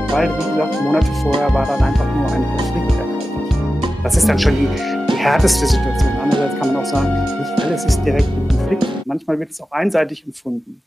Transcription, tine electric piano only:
0.00 0.38 G#3 medium
0.00 0.39 C4 medium
0.00 0.39 D#4 medium
0.00 1.98 G4 medium
0.00 0.40 A#4 medium
0.00 0.36 C5 medium
0.38 1.54 G3 medium
0.38 1.53 G#3 medium
0.38 1.54 C4 medium
0.38 1.54 D#4 medium
0.38 1.55 A#4 medium
1.95 2.38 G#3 medium
1.95 2.39 C4 medium
1.95 2.39 D4 medium
1.95 2.39 F4 medium
1.95 2.40 A#4 loud
2.41 2.85 G#3 medium
2.41 2.85 C4 medium
2.41 2.86 D4 medium
2.41 2.86 F4 medium
2.41 2.86 C5 medium
2.88 3.46 G#3 medium
2.88 3.46 C4 medium
2.88 3.47 D4 medium
2.88 3.47 F4 medium
2.88 3.47 G#4 medium
3.51 3.82 G#3 medium
3.51 3.83 C4 medium
3.51 3.83 D4 medium
3.51 3.83 F4 medium
3.51 3.84 A#4 medium
4.12 4.42 G#3 medium
4.12 4.42 D4 medium
4.12 4.43 E4 medium
4.12 4.43 F#4 medium
4.12 4.43 B4 medium
4.44 5.31 G#3 loud
4.44 5.31 C#4 medium
4.44 5.32 F#4 medium
4.44 4.52 A4 medium
4.53 5.35 A#4 loud
5.38 5.96 G#3 medium
5.38 5.96 C#4 medium
5.38 5.97 F#4 medium
5.38 5.97 C5 medium
6.00 7.15 G#3 medium
6.00 7.16 C#4 medium
6.00 7.16 F#4 medium
6.00 7.17 A#4 medium
7.88 8.46 G#3 medium
7.88 8.46 C#4 medium
7.88 8.47 F#4 medium
7.88 7.96 G4 medium
7.97 8.50 G#4 medium
8.50 9.04 G#3 medium
8.50 9.04 C#4 medium
8.50 9.04 F#4 medium
8.50 8.59 C5 medium
8.50 8.80 F#5 medium
8.59 9.04 C#5 medium
8.83 9.04 G#5 medium

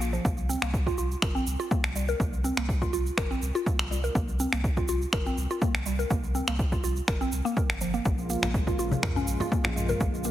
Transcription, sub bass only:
0.00 0.19 A#1 medium
0.25 0.56 C2 loud
0.62 0.92 C2 medium
0.98 1.15 C2 medium
1.22 1.39 G1 medium
1.47 1.56 C2 loud
1.84 2.14 C2 medium
2.20 2.51 C2 loud
2.57 2.87 C2 medium
2.93 3.10 C2 medium
3.17 3.35 G1 medium
3.42 3.51 C2 loud
3.79 4.09 C2 medium
4.15 4.46 C2 loud
4.53 4.83 C2 medium
4.89 5.05 C2 medium
5.13 5.30 G1 medium
5.37 5.46 C2 loud
5.75 6.05 C2 medium
6.11 6.41 C2 loud
6.48 6.78 C2 medium
6.83 7.00 C2 medium
7.08 7.25 G1 medium
7.32 7.41 C2 loud
7.69 7.99 G1 medium
8.05 8.36 A#1 loud
8.43 8.73 A#1 medium
8.78 8.96 A#1 medium
9.03 9.20 F2 medium
9.28 9.36 A#1 loud
9.65 9.95 A#1 medium
10.01 10.30 A#1 loud

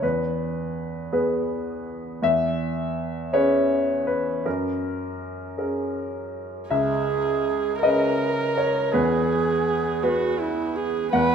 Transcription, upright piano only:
0.02 1.09 E2 soft
0.02 1.12 B4 soft
1.12 2.19 B3 soft
1.12 2.19 G#4 soft
1.12 2.19 B4 soft
2.22 3.29 E2 soft
2.22 3.29 E5 medium
3.33 4.41 C#4 soft
3.33 4.41 G#4 soft
3.33 4.05 B4 soft
3.33 4.04 C#5 medium
4.07 4.42 B4 soft
4.45 5.54 F#2 soft
4.45 5.57 A#4 soft
5.58 6.67 C#4 soft
5.58 6.67 G#4 soft
5.58 6.67 A#4 soft
6.70 7.80 C#2 soft
6.70 7.79 E5 medium
7.83 8.89 C#4 soft
7.83 8.89 G#4 soft
7.83 8.90 B4 soft
7.83 8.53 D#5 medium
8.57 8.91 C#5 soft
8.93 10.00 E2 soft
8.93 10.02 B4 medium
10.03 11.09 B3 soft
10.03 11.09 G#4 soft
10.03 11.09 B4 soft
11.13 11.35 E2 medium
11.13 11.35 F#5 medium

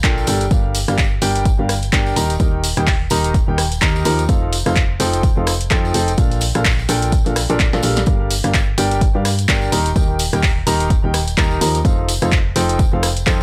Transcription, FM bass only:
0.04 0.25 A#1 medium
0.27 0.49 G1 medium
0.51 0.85 G1 loud
0.88 1.20 G1 medium
1.22 1.56 G1 medium
1.59 1.91 G1 medium
1.93 2.14 G1 medium
2.16 2.38 D#1 medium
2.40 2.74 D#1 medium
2.77 3.09 D#1 medium
3.11 3.45 D#1 medium
3.48 3.80 D#1 medium
3.82 4.03 D#2 loud
4.05 4.27 D#2 medium
4.29 4.63 F1 medium
4.66 4.98 F1 loud
5.00 5.34 F1 medium
5.37 5.69 F1 medium
5.71 5.92 F2 loud
5.94 6.16 F1 loud
6.18 6.52 A#1 loud
6.55 6.87 A#1 medium
6.89 7.23 A#1 medium
7.26 7.47 A#1 medium
7.50 7.71 A#1 loud
7.73 7.81 A#1 medium
7.83 8.05 A#1 loud
8.07 8.41 G1 loud
8.44 8.76 G1 loud
8.78 9.12 G1 medium
9.15 9.47 G2 medium
9.49 9.70 G1 loud
9.72 9.94 D#1 loud
9.96 10.30 D#1 loud
10.33 10.65 D#1 loud
10.67 11.01 D#1 medium
11.04 11.36 D#1 medium
11.38 11.59 D#1 loud
11.61 11.83 D#2 loud
11.85 12.19 F1 loud
12.22 12.54 F1 medium
12.56 12.90 F1 medium
12.93 13.25 F1 medium
13.27 13.42 F2 loud

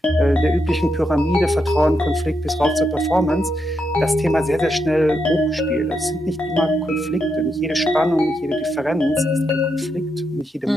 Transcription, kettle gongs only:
0.04 1.96 D#4 medium
0.09 3.93 D#2 medium
0.69 0.77 F4 soft
2.00 2.08 F4 soft
2.64 4.56 D#4 medium
3.31 3.39 F4 soft
3.96 5.87 D#3 medium
4.61 4.69 F4 soft
5.26 7.17 D#4 medium
5.91 5.99 F4 soft
6.57 8.48 F3 medium
7.21 7.29 F4 soft
7.87 8.51 F4 soft
8.52 8.60 F4 soft
9.17 10.41 D#3 medium
9.82 9.90 F4 soft

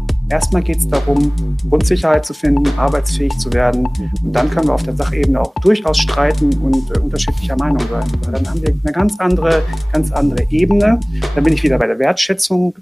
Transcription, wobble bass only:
0.00 0.51 D#1 loud
0.52 0.72 A#1 medium
0.73 1.58 G#1 loud
1.59 1.79 G#1 medium
1.81 2.01 G#1 loud
2.45 3.29 G#1 loud
3.31 3.94 D#1 loud
3.95 4.15 A#1 medium
4.17 5.01 G#1 loud
5.02 5.22 G#1 medium
5.24 5.43 G#1 loud
5.88 6.72 G#1 loud
7.38 7.58 A#1 medium
7.59 8.25 G#1 loud
8.23 8.47 D#2 loud
8.45 8.65 G#1 medium
8.66 8.86 G#1 loud
9.31 10.15 G#1 loud
10.17 10.79 D#1 loud
10.81 11.01 A#1 loud
11.02 11.81 G#1 loud

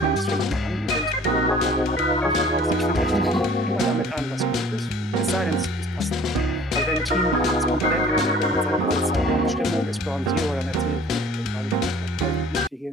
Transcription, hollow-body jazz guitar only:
0.02 0.14 D#3 medium
0.02 0.14 C#4 medium
0.02 0.15 E4 medium
0.02 0.15 G4 medium
1.25 1.47 F#3 medium
1.25 1.47 A#3 medium
1.25 1.47 C4 medium
2.71 2.92 F3 medium
2.71 2.92 B3 medium
2.71 2.93 D#4 medium
3.81 4.02 F#3 medium
3.81 4.02 A#3 medium
3.81 4.03 C4 medium
4.40 4.51 F#3 medium
4.40 4.52 A#3 medium
4.40 4.52 C4 medium
5.13 5.48 F#3 medium
5.13 5.48 A#3 medium
5.13 5.48 C4 medium
5.51 5.62 F#3 medium
5.51 5.62 A#3 medium
5.51 5.62 C4 medium
6.35 6.57 F3 medium
6.35 6.57 B3 medium
6.35 6.58 D#4 medium
7.32 7.43 F3 medium
7.32 7.43 B3 medium
7.32 7.44 D#4 medium
7.81 8.03 F#3 medium
7.81 8.03 A#3 medium
7.81 8.03 C4 medium
8.78 8.89 F#3 soft
8.78 8.90 A#3 medium
8.78 8.90 C4 medium
9.28 9.49 F#3 medium
9.28 9.49 A#3 medium
9.28 9.50 C4 medium
10.26 10.36 F#3 medium
10.26 10.37 A#3 medium
10.26 10.37 C4 medium
10.74 10.95 F#3 medium
10.74 10.96 A#3 medium
10.74 10.96 C4 medium
11.72 11.82 F#3 medium
11.72 11.82 A#3 medium
11.72 11.82 C4 medium
12.21 12.42 D#3 medium
12.21 12.42 G3 medium
12.21 12.42 C#4 medium
12.21 12.42 F4 medium

